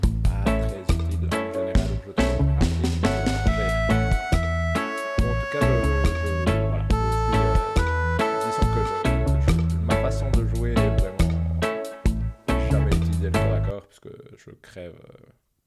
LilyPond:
<<
  \new Staff \with { instrumentName = "Melodica" } { \time 4/4 \key a \major \tempo 4 = 70 r2. r8 fis''8 | e''8 fis''8 e''8 cis''8 cis''4. r8 | a'4 b'8 a'4 r4. | r1 | }
  \new Staff \with { instrumentName = "Upright piano" } { \time 4/4 \key a \major r8 <cis' e' a' cis''>16 r8. <cis' e' a' cis''>16 <cis' e' a' cis''>16 r8 <cis' e' a' cis''>16 r8. <cis' e' a' cis''>16 r16 | r8 <cis' e' a' cis''>16 r8. <cis' e' a' cis''>16 r8. <cis' e' a' cis''>16 r8. <cis' e' a' cis''>16 r16 | r8 <cis' e' a' cis''>16 r8. <cis' e' a' cis''>16 r8. <cis' e' a' cis''>16 r8. <cis' e' a' cis''>16 r16 | r8 <cis' e' a' cis''>16 r8. <cis' e' a' cis''>16 r8. <cis' e' a' cis''>16 r8. <cis' e' a' cis''>16 r16 | }
  \new Staff \with { instrumentName = "Clean electric guitar" } { \time 4/4 \key a \major r8 <a cis' e' a'>16 r8. <a cis' e' a'>16 r8. <a cis' e' a'>16 r8. <a cis' e' a'>16 r16 | r8 <a cis' e' a'>16 r8. <a cis' e' a'>16 r8. <a cis' e' a'>16 r8. <a cis' e' a'>16 r16 | r8 <a cis' e' a'>16 r8. <a cis' e' a'>16 r8. <a cis' e' a'>16 r8. <a cis' e' a'>16 r16 | r8 <a cis' e' a'>16 r8. <a cis' e' a'>16 r8. <a cis' e' a'>16 <a cis' e' a'>16 r8 <a cis' e' a'>16 r16 | }
  \new Staff \with { instrumentName = "Clean electric guitar" } { \clef bass \time 4/4 \key a \major a,8 a,16 r16 e8 r8 a,16 r16 b,16 cis16 e8 gis,8 | a,8 a,16 r16 e8 r8 a,16 r16 b,16 cis16 e8 gis,8 | a,8 a,16 r16 e8 r8 a,16 r16 b,16 cis16 e8 gis,8 | a,8 a,16 r16 e8 r8 a,16 r16 b,16 cis16 e8 gis,8 | }
  \new Staff \with { instrumentName = "Fingered electric bass" } { \clef bass \time 4/4 \key a \major a,,8 a,,16 r16 e,8 r8 a,,16 r16 b,,16 cis,16 e,8 gis,,8 | a,,8 a,,16 r16 e,8 r8 a,,16 r16 b,,16 cis,16 e,8 gis,,8 | r8 a,,16 r16 e,8 r8 a,,16 r16 b,,16 cis,16 e,8 gis,,8 | a,,8 a,,16 r16 e,8 r8 a,,16 r16 b,,16 cis,16 e,8 gis,,8 | }
  \new DrumStaff \with { instrumentName = "Drums" } \drummode { \time 4/4 <hh bd>16 <hh bd>16 hh16 hh16 <hh bd ss>16 hh16 hh16 hh16 <bd sn>8 sn8 <bd sn>16 sn16 sn16 sn16 | <cymc bd>16 hh16 hh16 <hh bd>16 <hh bd ss>8 hh16 hh16 <hh bd>8 hh16 hh16 <hh bd ss>16 hh16 hh8 | <hh bd>16 hh16 hh16 <hh bd>16 <hh bd ss>8 hh16 hh16 <hh bd>16 ss16 hh16 hh16 <hh bd ss>16 hh16 hh8 | <hh bd>16 hh16 hh16 <hh bd>16 <hh bd ss>8 hh16 hh16 <hh bd>8 hh16 hh16 <hh bd ss>16 hh16 hh8 | }
>>